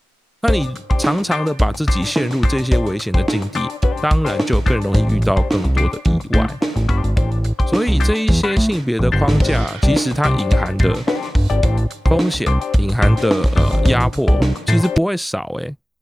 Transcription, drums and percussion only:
0.48 kick, closed hi-hat
0.63 closed hi-hat
0.76 closed hi-hat
0.90 kick, closed hi-hat
1.04 snare
1.18 closed hi-hat
1.31 closed hi-hat
1.47 closed hi-hat
1.59 kick, closed hi-hat
1.74 closed hi-hat
1.88 kick, closed hi-hat
2.03 snare, closed hi-hat
2.16 snare
2.31 snare, closed hi-hat
2.43 kick, closed hi-hat
2.58 closed hi-hat
2.72 kick, closed hi-hat
2.86 closed hi-hat
2.99 closed hi-hat
3.14 kick, closed hi-hat
3.28 snare
3.42 closed hi-hat
3.55 closed hi-hat
3.70 closed hi-hat
3.82 kick, closed hi-hat
3.97 closed hi-hat
4.11 kick, closed hi-hat
4.26 snare, closed hi-hat
4.40 snare
4.53 kick, snare, closed hi-hat
4.66 kick, closed hi-hat
4.82 closed hi-hat
4.94 kick, closed hi-hat
5.09 closed hi-hat
5.22 closed hi-hat
5.37 kick, closed hi-hat
5.51 snare
5.65 closed hi-hat
5.78 closed hi-hat
5.93 closed hi-hat
6.05 kick, closed hi-hat
6.21 closed hi-hat
6.34 kick, closed hi-hat
6.49 closed hi-hat
6.62 snare
6.77 snare, closed hi-hat
6.89 kick, closed hi-hat
7.04 closed hi-hat
7.17 kick, closed hi-hat
7.32 closed hi-hat
7.44 closed hi-hat
7.60 kick, closed hi-hat
7.73 snare
7.87 closed hi-hat
8.01 closed hi-hat
8.16 closed hi-hat
8.28 kick, closed hi-hat
8.43 closed hi-hat
8.57 kick, closed hi-hat
8.72 snare, closed hi-hat
9.28 snare
9.40 kick, crash
9.55 closed hi-hat
9.68 closed hi-hat
9.83 kick, closed hi-hat
9.96 snare
10.10 closed hi-hat
10.24 closed hi-hat
10.39 closed hi-hat
10.51 kick, closed hi-hat
10.66 closed hi-hat
10.79 kick, closed hi-hat
10.95 snare, closed hi-hat
11.08 snare
11.23 snare, closed hi-hat
11.35 kick, open hi-hat
11.50 closed hi-hat
11.63 kick, closed hi-hat
11.77 closed hi-hat
11.91 closed hi-hat
12.06 kick, closed hi-hat
12.19 snare
12.33 closed hi-hat
12.46 closed hi-hat
12.62 closed hi-hat
12.74 kick, closed hi-hat
12.89 closed hi-hat
13.02 kick, closed hi-hat
13.17 snare, closed hi-hat
13.31 snare
13.44 kick, snare, closed hi-hat
13.58 kick, open hi-hat
13.73 closed hi-hat
13.85 kick, closed hi-hat
14.00 closed hi-hat
14.13 closed hi-hat
14.28 kick, closed hi-hat
14.42 snare
14.56 closed hi-hat
14.69 closed hi-hat
14.84 closed hi-hat

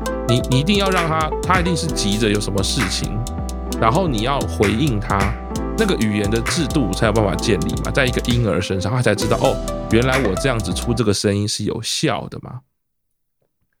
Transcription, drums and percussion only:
0.06 closed hi-hat
0.29 closed hi-hat, open hi-hat
0.36 closed hi-hat
0.44 closed hi-hat
0.52 closed hi-hat
0.75 closed hi-hat
0.80 closed hi-hat
0.86 closed hi-hat
0.92 closed hi-hat
0.97 clap, closed hi-hat
1.21 closed hi-hat
1.43 closed hi-hat
1.55 kick, clap, closed hi-hat
1.89 closed hi-hat
2.12 open hi-hat
2.35 closed hi-hat
2.58 closed hi-hat
2.69 closed hi-hat
2.81 clap, closed hi-hat
3.04 closed hi-hat
3.27 closed hi-hat
3.49 closed hi-hat
3.72 closed hi-hat
3.95 closed hi-hat
4.18 closed hi-hat
4.41 closed hi-hat
4.64 clap, closed hi-hat
4.87 closed hi-hat
5.10 closed hi-hat
5.21 kick, clap, closed hi-hat
5.56 closed hi-hat
5.78 open hi-hat
6.01 closed hi-hat
6.24 closed hi-hat
6.36 closed hi-hat
6.47 clap, closed hi-hat
6.70 closed hi-hat
6.93 closed hi-hat
7.16 closed hi-hat
7.39 closed hi-hat
7.62 closed hi-hat, open hi-hat
7.69 closed hi-hat
7.77 closed hi-hat
7.85 closed hi-hat
8.08 closed hi-hat
8.13 closed hi-hat
8.19 closed hi-hat
8.25 closed hi-hat
8.30 kick, snare
9.22 closed hi-hat, crash
9.45 open hi-hat
9.68 closed hi-hat
9.91 closed hi-hat
10.02 closed hi-hat
10.14 clap, closed hi-hat
10.25 cross-stick
10.37 closed hi-hat
10.60 closed hi-hat
10.82 closed hi-hat

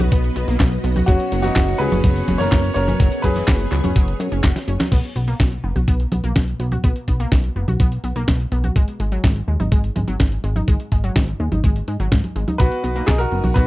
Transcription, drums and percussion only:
0.12 kick, closed hi-hat, cabasa
0.24 closed hi-hat
0.36 closed hi-hat, cabasa
0.48 closed hi-hat, cabasa
0.60 kick, snare, clap, closed hi-hat, cabasa
0.72 closed hi-hat
0.84 closed hi-hat, cabasa
0.96 closed hi-hat, high conga, cabasa
1.08 kick, closed hi-hat, cabasa
1.20 closed hi-hat
1.32 closed hi-hat, cabasa
1.44 closed hi-hat, cabasa
1.56 kick, snare, clap, closed hi-hat, cabasa
1.68 closed hi-hat
1.80 cabasa
1.92 closed hi-hat, high conga, cabasa
2.04 kick, closed hi-hat, cabasa
2.16 closed hi-hat
2.28 closed hi-hat, high conga, cabasa
2.40 closed hi-hat, cabasa
2.52 kick, snare, clap, closed hi-hat, cabasa
2.64 closed hi-hat
2.76 closed hi-hat, cabasa
2.88 closed hi-hat, high conga, cabasa
3.00 kick, closed hi-hat, cabasa
3.12 closed hi-hat, cabasa
3.24 kick, closed hi-hat, cabasa
3.36 closed hi-hat, cabasa
3.48 kick, snare, clap, closed hi-hat, cabasa
3.60 closed hi-hat
3.72 clap, closed hi-hat, cabasa
3.84 closed hi-hat, high conga, cabasa
3.96 kick, closed hi-hat, cabasa
4.08 closed hi-hat, cabasa
4.20 closed hi-hat, cabasa
4.32 closed hi-hat, cabasa
4.44 kick, snare, clap, closed hi-hat, cabasa
4.56 snare, closed hi-hat
4.68 closed hi-hat, cabasa
4.80 snare, closed hi-hat, high conga, cabasa
4.92 kick, closed hi-hat, crash
5.04 closed hi-hat
5.16 closed hi-hat
5.28 closed hi-hat
5.40 kick, snare, closed hi-hat
5.52 closed hi-hat
5.76 closed hi-hat, high conga
5.88 kick, closed hi-hat
6.00 closed hi-hat
6.12 closed hi-hat, high conga
6.24 closed hi-hat
6.36 kick, snare, closed hi-hat
6.48 closed hi-hat
6.60 closed hi-hat
6.72 closed hi-hat, high conga
6.84 kick, closed hi-hat
6.96 closed hi-hat
7.08 kick, closed hi-hat
7.20 closed hi-hat
7.32 kick, snare, closed hi-hat
7.44 closed hi-hat
7.68 closed hi-hat, high conga
7.80 kick, closed hi-hat
7.92 closed hi-hat
8.04 closed hi-hat
8.16 closed hi-hat
8.28 kick, snare, closed hi-hat
8.40 closed hi-hat
8.52 closed hi-hat
8.64 closed hi-hat, high conga
8.76 kick, closed hi-hat
8.88 closed hi-hat
9.00 closed hi-hat
9.12 closed hi-hat
9.24 kick, snare, closed hi-hat
9.36 closed hi-hat
9.60 closed hi-hat, high conga
9.72 kick, closed hi-hat
9.84 closed hi-hat
9.96 closed hi-hat, high conga
10.08 closed hi-hat
10.20 kick, snare, closed hi-hat
10.32 closed hi-hat
10.44 closed hi-hat
10.56 closed hi-hat, high conga
10.68 kick, closed hi-hat
10.80 closed hi-hat
10.92 kick, closed hi-hat
11.04 closed hi-hat
11.16 kick, snare, closed hi-hat
11.28 closed hi-hat
11.52 closed hi-hat, high conga
11.64 kick, closed hi-hat
11.76 closed hi-hat
11.88 closed hi-hat
12.00 closed hi-hat
12.12 kick, snare, closed hi-hat
12.24 closed hi-hat, high conga
12.36 closed hi-hat
12.48 closed hi-hat, high conga
12.60 kick, closed hi-hat
12.72 closed hi-hat
12.84 closed hi-hat
12.96 closed hi-hat
13.08 kick, snare, clap, closed hi-hat
13.20 closed hi-hat
13.44 closed hi-hat, high conga
13.56 kick, closed hi-hat

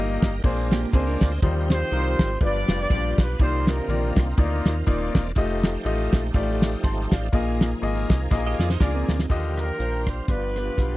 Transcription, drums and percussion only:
0.22 kick, snare, ride
0.44 kick, ride
0.72 snare, ride
0.93 kick, ride
1.21 kick, snare, ride
1.42 kick, ride
1.70 snare, ride
1.93 ride
2.19 kick, snare, ride
2.41 kick, ride
2.68 snare, ride
2.90 kick, ride
3.18 kick, snare, ride
3.39 kick, ride
3.67 snare, ride
3.90 ride
4.16 kick, snare, ride
4.37 kick, ride
4.66 snare, ride
4.87 kick, ride
5.15 kick, snare, ride
5.36 kick, ride
5.63 snare, ride
5.86 ride
6.12 kick, snare, ride
6.34 kick, ride
6.62 snare, ride
6.84 kick, ride
7.12 kick, snare, ride
7.33 kick, ride
7.61 snare, ride
7.83 ride
8.10 kick, snare, ride
8.31 kick, snare
8.59 snare
8.70 snare
8.80 kick, snare
9.08 snare
9.19 snare
9.30 kick, crash
9.57 cross-stick, closed hi-hat
9.80 closed hi-hat
10.06 kick, cross-stick, closed hi-hat
10.28 kick, closed hi-hat
10.56 cross-stick, closed hi-hat
10.78 kick, closed hi-hat

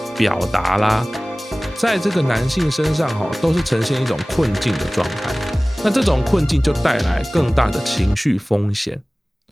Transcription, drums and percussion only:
0.06 shaker
0.17 clap, closed hi-hat, shaker
0.41 open hi-hat, shaker
0.54 closed hi-hat, shaker
0.66 clap, closed hi-hat, shaker
0.78 closed hi-hat
0.90 open hi-hat, shaker
1.03 shaker
1.14 clap, closed hi-hat, shaker
1.39 open hi-hat, shaker
1.52 shaker
1.63 clap, closed hi-hat, shaker
1.76 closed hi-hat
1.87 clap, open hi-hat, shaker
2.01 shaker
2.12 clap, closed hi-hat, shaker
2.36 clap, open hi-hat, shaker
2.49 closed hi-hat, shaker
2.61 clap, closed hi-hat, shaker
2.73 closed hi-hat
2.85 clap, open hi-hat, shaker
2.98 shaker
3.09 clap, closed hi-hat, shaker
3.34 clap, open hi-hat, shaker
3.47 shaker
3.58 clap, closed hi-hat, shaker
3.71 clap, closed hi-hat
3.83 clap, open hi-hat, shaker
3.95 clap, closed hi-hat, shaker
4.07 clap, closed hi-hat, shaker
4.20 clap
4.31 clap, open hi-hat, shaker
4.44 clap, closed hi-hat, shaker
4.56 clap, closed hi-hat, shaker
4.62 clap
4.69 clap, closed hi-hat
4.74 clap
4.80 clap, open hi-hat, shaker
4.87 clap
4.93 clap, shaker
4.99 clap
5.05 clap, closed hi-hat, shaker
5.11 clap
5.17 clap, closed hi-hat
5.23 clap
5.29 clap, open hi-hat, shaker
5.35 clap
5.42 clap, shaker
5.47 clap
5.53 kick, closed hi-hat, crash, shaker
5.66 closed hi-hat
5.78 open hi-hat, shaker
5.91 shaker
6.02 kick, snare, closed hi-hat, shaker
6.26 finger snap, open hi-hat, shaker
6.39 closed hi-hat, shaker
6.51 kick, closed hi-hat, shaker
6.64 closed hi-hat
6.75 open hi-hat, shaker
6.89 shaker
6.99 kick, snare, closed hi-hat, shaker
7.24 open hi-hat, shaker
7.37 finger snap, shaker
7.48 kick, closed hi-hat, shaker
7.61 closed hi-hat
7.73 open hi-hat, shaker
7.86 finger snap, shaker
7.97 kick, snare, closed hi-hat, shaker

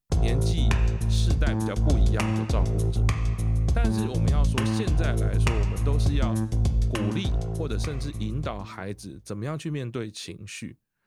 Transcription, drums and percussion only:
0.12 kick, closed hi-hat, cabasa
0.28 closed hi-hat, cabasa
0.41 cabasa
0.58 cabasa
0.71 finger snap, kick, closed hi-hat, cabasa
0.88 closed hi-hat
1.01 cabasa
1.17 cabasa
1.30 kick, closed hi-hat, cabasa
1.47 closed hi-hat
1.60 cabasa
1.76 closed hi-hat, cabasa
1.90 kick, closed hi-hat, cabasa
2.06 closed hi-hat, cabasa
2.20 finger snap, cabasa
2.36 closed hi-hat, cabasa
2.49 kick, closed hi-hat, cabasa
2.66 closed hi-hat, cabasa
2.79 cabasa
2.96 cabasa
3.09 finger snap, kick, closed hi-hat, cabasa
3.25 closed hi-hat
3.39 cabasa
3.55 cabasa
3.68 kick, closed hi-hat, cabasa
3.85 closed hi-hat, cabasa
3.98 cabasa
4.15 closed hi-hat, cabasa
4.28 kick, closed hi-hat, cabasa
4.44 closed hi-hat, cabasa
4.58 finger snap, cabasa
4.74 closed hi-hat, cabasa
4.87 kick, closed hi-hat, cabasa
5.04 closed hi-hat, cabasa
5.17 cabasa
5.34 cabasa
5.47 finger snap, kick, closed hi-hat, cabasa
5.63 closed hi-hat
5.77 cabasa
5.93 cabasa
6.06 kick, closed hi-hat, cabasa
6.22 closed hi-hat
6.36 cabasa
6.52 closed hi-hat, cabasa
6.65 kick, closed hi-hat, cabasa
6.82 closed hi-hat, cabasa
6.95 finger snap, cabasa
7.12 closed hi-hat, cabasa
7.25 kick, closed hi-hat, cabasa
7.41 closed hi-hat, cabasa
7.55 cabasa
7.71 cabasa
7.84 finger snap, kick, closed hi-hat, cabasa
8.01 closed hi-hat
8.14 cabasa
8.30 cabasa
8.43 kick, closed hi-hat, cabasa
8.60 closed hi-hat, cabasa
8.73 cabasa
8.89 closed hi-hat, cabasa
9.03 kick, closed hi-hat, cabasa
9.19 closed hi-hat, cabasa
9.33 finger snap, cabasa
9.49 closed hi-hat, cabasa

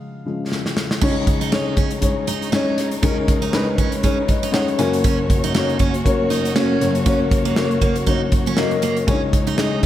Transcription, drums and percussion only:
0.52 snare
0.66 snare
0.77 snare
0.91 snare
1.02 kick, crash
1.27 kick, closed hi-hat
1.42 closed hi-hat
1.53 snare
1.77 kick, closed hi-hat
1.91 closed hi-hat
2.02 kick, closed hi-hat
2.27 closed hi-hat
2.42 closed hi-hat
2.53 snare
2.78 snare, closed hi-hat
2.92 closed hi-hat
3.03 kick, closed hi-hat
3.28 kick, closed hi-hat
3.42 closed hi-hat
3.53 snare
3.78 kick, closed hi-hat
3.92 closed hi-hat
4.03 kick, closed hi-hat
4.28 kick, closed hi-hat
4.43 closed hi-hat
4.54 snare
4.68 closed hi-hat
4.79 snare, closed hi-hat
4.93 closed hi-hat
5.05 kick, closed hi-hat
5.30 kick, closed hi-hat
5.44 closed hi-hat
5.55 snare
5.69 closed hi-hat
5.80 kick, closed hi-hat
5.94 closed hi-hat
6.06 kick, closed hi-hat
6.31 closed hi-hat
6.45 closed hi-hat
6.56 snare
6.81 snare, closed hi-hat
6.95 closed hi-hat
7.06 kick, closed hi-hat
7.31 kick, closed hi-hat
7.45 closed hi-hat
7.56 snare
7.71 closed hi-hat
7.81 kick, closed hi-hat
7.96 closed hi-hat
8.07 kick, closed hi-hat
8.32 kick, closed hi-hat
8.46 closed hi-hat
8.57 snare
8.71 closed hi-hat
8.82 snare, closed hi-hat
8.97 closed hi-hat
9.08 kick, closed hi-hat
9.33 kick, closed hi-hat
9.47 closed hi-hat
9.58 snare

